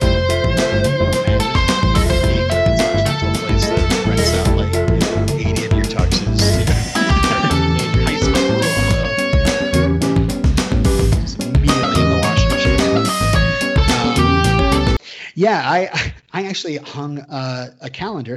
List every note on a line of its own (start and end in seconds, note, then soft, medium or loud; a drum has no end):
0.00 0.39 F1 loud
0.00 0.17 G3 loud
0.00 0.17 A3 medium
0.00 0.17 E4 loud
0.00 1.36 C5 loud
0.00 kick loud
0.00 closed hi-hat medium
0.00 muted conga medium
0.29 0.45 F3 medium
0.29 0.48 F4 medium
0.29 0.48 A4 medium
0.29 0.48 E5 medium
0.29 closed hi-hat medium
0.29 muted conga soft
0.44 0.56 A1 medium
0.44 0.58 G3 medium
0.44 0.58 A3 medium
0.44 0.58 E4 medium
0.44 kick loud
0.57 0.76 F4 medium
0.57 0.77 A4 medium
0.57 0.77 E5 loud
0.57 snare loud
0.57 closed hi-hat medium
0.57 high conga medium
0.72 0.84 G1 medium
0.72 0.85 G3 medium
0.72 0.86 A3 medium
0.72 0.86 E4 medium
0.84 1.00 F3 medium
0.84 closed hi-hat medium
0.84 low conga medium
1.00 1.12 F1 medium
1.00 1.13 G3 medium
1.00 1.13 A3 medium
1.00 1.13 E4 medium
1.13 1.28 F3 medium
1.13 muted picked electric bass stroke soft
1.13 snare soft
1.13 closed hi-hat loud
1.13 muted conga medium
1.27 1.39 G1 medium
1.27 1.41 G3 medium
1.27 1.39 A3 medium
1.27 1.39 E4 medium
1.27 kick medium
1.40 1.47 A3 soft
1.40 1.46 E4 soft
1.40 1.55 A4 medium
1.40 closed hi-hat medium
1.40 muted conga medium
1.55 1.67 F1 medium
1.55 1.95 C5 loud
1.55 kick medium
1.55 snare soft
1.68 snare loud
1.68 closed hi-hat medium
1.68 high conga medium
1.83 1.94 A1 loud
1.83 1.96 G3 medium
1.83 1.97 A3 medium
1.83 1.97 E4 medium
1.83 kick medium
1.95 2.11 D#1 medium
1.95 2.17 F4 medium
1.95 2.00 A4 medium
1.95 2.17 A4 medium
1.95 2.17 E5 medium
1.95 kick loud
1.95 open hi-hat medium
1.95 high conga medium
2.10 2.22 E1 medium
2.10 2.24 F3 medium
2.10 2.51 C5 loud
2.10 kick medium
2.10 snare soft
2.23 2.61 F1 medium
2.23 2.38 G3 medium
2.23 2.39 A3 medium
2.23 2.39 E4 loud
2.23 kick loud
2.23 closed hi-hat medium
2.23 muted conga medium
2.50 2.67 F3 medium
2.50 2.70 F4 medium
2.50 2.71 A4 medium
2.50 3.08 E5 loud
2.50 2.71 E5 loud
2.50 closed hi-hat medium
2.66 2.78 A1 medium
2.66 2.80 G3 medium
2.66 2.80 A3 medium
2.66 2.80 E4 medium
2.66 kick loud
2.79 2.98 F4 medium
2.79 2.98 A4 medium
2.79 2.98 F5 loud
2.79 snare loud
2.79 closed hi-hat medium
2.79 high conga medium
2.94 3.06 G1 medium
2.94 3.08 G3 medium
2.94 3.08 A3 medium
2.94 3.08 E4 medium
3.05 3.22 F3 medium
3.05 6.08 A4 medium
3.05 closed hi-hat medium
3.05 low conga medium
3.22 3.33 F1 medium
3.22 3.35 G3 medium
3.22 3.35 A3 medium
3.22 3.35 E4 medium
3.34 3.50 F3 medium
3.34 muted picked electric bass stroke medium
3.34 snare soft
3.34 closed hi-hat medium
3.34 muted conga medium
3.49 3.61 G1 medium
3.49 3.63 G3 medium
3.49 3.62 A3 medium
3.49 3.62 E4 medium
3.49 kick medium
3.62 3.69 A3 soft
3.62 3.69 E4 soft
3.62 3.83 F4 medium
3.62 3.83 A4 medium
3.62 3.83 E5 medium
3.62 closed hi-hat medium
3.62 muted conga medium
3.77 3.89 F1 medium
3.77 kick medium
3.77 snare soft
3.90 snare loud
3.90 closed hi-hat medium
3.90 high conga medium
4.05 4.17 A1 loud
4.05 4.19 G3 medium
4.05 4.19 A3 medium
4.05 4.19 E4 medium
4.17 4.33 D#1 medium
4.17 4.38 F4 medium
4.17 4.39 A4 medium
4.17 4.39 E5 loud
4.17 open hi-hat medium
4.17 high conga medium
4.33 4.44 E1 medium
4.33 4.47 F3 medium
4.33 snare soft
4.45 4.83 F1 loud
4.45 4.61 G3 medium
4.45 4.61 A3 medium
4.45 4.62 E4 loud
4.45 kick loud
4.45 closed hi-hat medium
4.45 muted conga medium
4.73 4.89 F3 medium
4.73 4.92 F4 medium
4.73 4.93 A4 medium
4.73 4.93 E5 medium
4.73 closed hi-hat medium
4.88 5.00 A1 medium
4.88 5.02 G3 medium
4.88 5.02 A3 medium
4.88 5.02 E4 medium
4.88 kick loud
5.01 5.22 F4 medium
5.01 5.22 A4 medium
5.01 5.23 E5 medium
5.01 snare loud
5.01 closed hi-hat medium
5.01 high conga medium
5.15 5.27 G1 medium
5.15 5.30 G3 medium
5.15 5.30 A3 medium
5.15 5.30 E4 medium
5.28 5.45 F3 medium
5.28 closed hi-hat medium
5.28 low conga medium
5.43 5.55 F1 medium
5.43 5.58 G3 medium
5.43 5.58 A3 medium
5.43 5.58 E4 medium
5.56 5.72 F3 medium
5.56 muted picked electric bass stroke medium
5.56 snare soft
5.56 closed hi-hat medium
5.56 muted conga medium
5.71 5.83 G1 medium
5.71 5.85 G3 medium
5.71 5.84 A3 medium
5.71 5.84 E4 medium
5.71 kick medium
5.84 5.91 E4 soft
5.84 closed hi-hat medium
5.84 muted conga medium
5.99 6.11 F1 medium
5.99 kick loud
5.99 snare soft
6.12 6.28 F3 medium
6.12 snare medium
6.12 closed hi-hat medium
6.12 high conga medium
6.26 6.39 A1 medium
6.26 6.40 G3 medium
6.26 6.39 A3 medium
6.26 6.39 E4 medium
6.39 6.55 G1 medium
6.39 6.46 A3 soft
6.39 6.46 E4 soft
6.39 6.61 F4 medium
6.39 6.62 A4 medium
6.39 6.62 E5 medium
6.39 mid tom loud
6.39 open hi-hat medium
6.39 high conga medium
6.54 6.66 G#1 medium
6.54 floor tom medium
6.67 6.81 A1 loud
6.67 6.83 A2 medium
6.67 6.83 E3 medium
6.67 kick loud
6.67 closed hi-hat medium
6.67 crash medium
6.67 muted conga medium
6.83 6.89 B3 soft
6.83 6.88 C#4 soft
6.95 7.11 G3 medium
6.95 7.11 B3 medium
6.95 7.12 C#4 medium
6.95 7.09 E4 medium
6.95 closed hi-hat medium
7.09 7.22 C#2 medium
7.09 7.52 G4 medium
7.09 kick medium
7.23 snare loud
7.23 closed hi-hat medium
7.23 high conga medium
7.38 7.52 G3 medium
7.38 7.52 B3 medium
7.38 7.53 C#4 medium
7.38 muted picked electric bass stroke soft
7.50 7.75 E2 loud
7.50 7.70 C#4 medium
7.50 7.71 G4 medium
7.50 8.34 A4 medium
7.50 7.71 B4 medium
7.50 closed hi-hat medium
7.50 low conga medium
7.68 7.79 A2 medium
7.68 7.79 E3 medium
7.79 7.95 A2 medium
7.79 7.95 E3 medium
7.79 snare soft
7.79 closed hi-hat medium
7.79 muted conga medium
7.94 8.05 A1 medium
7.94 kick medium
8.07 8.22 G3 medium
8.07 8.21 B3 medium
8.07 8.21 C#4 medium
8.07 closed hi-hat medium
8.07 muted conga medium
8.22 8.33 C#2 medium
8.22 8.27 B3 soft
8.22 8.27 C#4 soft
8.22 8.34 C#4 medium
8.22 8.34 G4 medium
8.22 8.35 B4 loud
8.22 kick medium
8.22 snare soft
8.35 8.53 C#4 medium
8.35 8.54 G4 medium
8.35 8.54 B4 medium
8.35 8.63 C5 loud
8.35 snare loud
8.35 closed hi-hat medium
8.35 high conga medium
8.49 8.61 A2 loud
8.49 8.63 G3 medium
8.49 8.63 B3 medium
8.49 8.63 C#4 medium
8.62 8.78 A2 medium
8.62 8.78 E3 medium
8.62 9.02 C#5 loud
8.62 open hi-hat medium
8.62 high conga medium
8.77 8.89 G#1 medium
8.77 8.90 G3 medium
8.77 8.91 B3 medium
8.77 8.91 C#4 medium
8.77 snare soft
8.89 9.03 A1 loud
8.89 9.05 A2 medium
8.89 9.05 E3 medium
8.89 kick loud
8.89 closed hi-hat medium
8.89 muted conga medium
9.05 9.10 B3 soft
9.05 9.10 C#4 soft
9.05 9.84 C#5 medium
9.17 9.33 G3 medium
9.17 9.33 B3 medium
9.17 9.33 C#4 medium
9.17 closed hi-hat medium
9.17 muted conga soft
9.33 9.44 C#2 medium
9.33 kick loud
9.45 snare loud
9.45 closed hi-hat medium
9.45 high conga medium
9.60 9.74 G3 medium
9.60 9.74 B3 medium
9.60 9.74 C#4 medium
9.60 muted picked electric bass stroke soft
9.73 9.97 E2 loud
9.73 9.94 C#4 medium
9.73 9.95 G4 medium
9.73 9.95 B4 medium
9.73 closed hi-hat medium
9.73 low conga medium
9.87 9.99 A2 medium
9.87 9.99 E3 medium
10.01 10.16 A2 medium
10.01 10.16 E3 medium
10.01 10.20 C#4 medium
10.01 10.21 G4 medium
10.01 10.21 B4 medium
10.01 snare soft
10.01 closed hi-hat medium
10.01 muted conga medium
10.16 10.28 A1 medium
10.16 kick medium
10.28 10.44 G3 medium
10.28 10.42 B3 medium
10.28 10.42 C#4 medium
10.28 closed hi-hat medium
10.28 muted conga medium
10.43 10.55 C#2 medium
10.43 10.49 B3 soft
10.43 10.49 C#4 soft
10.43 kick medium
10.43 snare soft
10.57 snare loud
10.57 closed hi-hat medium
10.57 high conga medium
10.70 10.83 A2 loud
10.70 10.84 G3 medium
10.70 10.85 B3 medium
10.70 10.85 C#4 medium
10.70 kick medium
10.84 11.03 C#4 medium
10.84 11.04 G4 medium
10.84 11.04 B4 medium
10.84 kick loud
10.84 open hi-hat medium
10.84 high conga medium
10.99 11.11 G#1 medium
10.99 11.11 A2 medium
10.99 11.11 E3 medium
10.99 kick medium
10.99 snare soft
11.12 11.25 A1 loud
11.12 11.27 A2 medium
11.12 11.27 E3 medium
11.12 kick loud
11.12 closed hi-hat medium
11.12 muted conga medium
11.27 11.32 B3 soft
11.27 11.32 C#4 soft
11.39 11.55 G3 medium
11.39 11.55 B3 medium
11.39 11.55 C#4 medium
11.39 closed hi-hat medium
11.39 muted conga soft
11.55 11.66 C#2 medium
11.55 kick loud
11.67 11.83 D#5 medium
11.67 snare loud
11.67 closed hi-hat medium
11.67 high conga medium
11.81 11.95 G3 medium
11.81 11.96 B3 medium
11.81 11.96 C#4 medium
11.81 11.96 E5 medium
11.81 muted picked electric bass stroke medium
11.95 12.19 E2 loud
11.95 12.16 C#4 medium
11.95 12.16 G4 medium
11.95 12.16 B4 loud
11.95 12.22 D#5 medium
11.95 closed hi-hat medium
11.95 low conga medium
12.10 12.22 A2 medium
12.10 12.22 E3 medium
12.23 12.38 A2 medium
12.23 12.38 E3 medium
12.23 12.50 C#5 loud
12.23 snare soft
12.23 closed hi-hat medium
12.23 muted conga medium
12.37 12.49 A1 medium
12.37 kick medium
12.50 12.66 G3 medium
12.50 12.65 B3 medium
12.50 12.64 C#4 loud
12.50 12.78 C#5 medium
12.50 closed hi-hat medium
12.50 muted conga medium
12.65 12.77 C#2 medium
12.65 12.71 C#4 soft
12.65 12.77 C#4 medium
12.65 12.77 G4 loud
12.65 12.78 B4 loud
12.65 kick medium
12.65 snare soft
12.77 12.97 C#4 medium
12.77 12.97 G4 loud
12.77 12.98 B4 medium
12.77 12.96 D#5 loud
12.77 snare loud
12.77 closed hi-hat medium
12.77 high conga medium
12.93 13.04 A2 loud
12.93 13.07 G3 medium
12.93 13.07 B3 medium
12.93 13.07 C#4 medium
12.93 13.08 E5 medium
13.05 open hi-hat loud
13.05 high conga medium
13.09 13.35 D#5 loud
13.21 13.32 G#1 medium
13.21 13.33 A2 medium
13.21 13.33 E3 medium
13.21 snare soft
13.33 13.47 A1 loud
13.33 13.49 A2 medium
13.33 13.49 E3 medium
13.33 13.74 C#5 loud
13.33 kick loud
13.33 closed hi-hat medium
13.33 muted conga medium
13.50 13.55 B3 soft
13.50 13.55 C#4 soft
13.61 13.77 G3 medium
13.61 13.77 B3 medium
13.61 13.77 C#4 medium
13.61 closed hi-hat medium
13.61 muted conga soft
13.76 13.88 C#2 medium
13.76 14.19 A4 medium
13.76 kick medium
13.88 snare loud
13.88 closed hi-hat medium
13.88 high conga medium
14.04 14.17 G3 medium
14.04 14.18 B3 medium
14.04 14.18 C#4 medium
14.04 muted picked electric bass stroke soft
14.16 14.41 E2 loud
14.16 14.37 C#4 medium
14.16 14.38 G4 medium
14.16 14.75 G4 medium
14.16 14.38 B4 medium
14.16 closed hi-hat medium
14.16 low conga medium
14.32 14.43 A2 medium
14.32 14.43 E3 medium
14.44 14.57 A1 medium
14.44 14.60 A2 medium
14.44 14.60 E3 medium
14.44 snare soft
14.44 closed hi-hat medium
14.44 muted conga medium
14.59 14.77 C#4 medium
14.59 14.77 G4 medium
14.59 14.77 C#5 medium
14.59 kick medium
14.72 14.85 C#2 medium
14.72 14.87 G3 medium
14.72 14.86 B3 medium
14.72 14.85 C#4 medium
14.72 14.97 A4 medium
14.72 closed hi-hat medium
14.72 muted conga medium
14.87 14.97 A2 medium
14.87 14.92 B3 soft
14.87 14.92 C#4 soft
14.87 14.97 C#4 medium
14.87 14.97 G4 medium
14.87 14.97 B4 medium
14.87 kick medium
14.87 snare soft